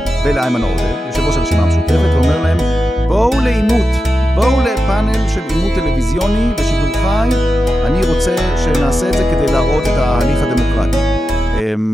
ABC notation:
X:1
M:4/4
L:1/16
Q:"Swing 16ths" 1/4=83
K:E
V:1 name="Twelve-string acoustic guitar"
E2 B,2 G,2 E2 G,2 B,2 G,2 B,2 | z2 A,2 E2 A,2 =C2 A,2 C2 E2 | z2 G,2 E2 G,2 B,2 G,2 B,2 E,,2 | E,,2 G,2 E2 G,2 C2 G,2 C2 E2 |]
V:2 name="Sub bass" clef=bass
E,,,2 z E,,,2 z E,,,2 E,,2 D,,3 E,, G,,,2 | A,,,2 A,,,2 B,,,2 =C,,4 G,,,4 D,,,2 | E,,,2 E,,,2 F,,,2 G,,,4 D,,,4 E,,,2- | E,,,2 E,,,2 E,,,2 F,,,4 G,,,4 D,,,2 |]